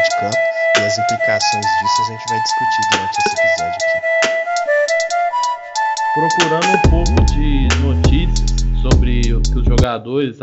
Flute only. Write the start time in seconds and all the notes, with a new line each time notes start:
0.10 F5
0.32 E5
0.54 E5
0.97 F5
1.19 E5
1.41 G#5
1.63 A5
1.84 B5
2.27 A5
2.49 A5
3.15 G#5
3.36 E5
3.58 F5
3.80 E5
4.02 E5
4.45 F5
4.67 D5
4.88 E5
5.10 F5
5.32 B5
5.75 A5
5.97 A5
6.62 G#5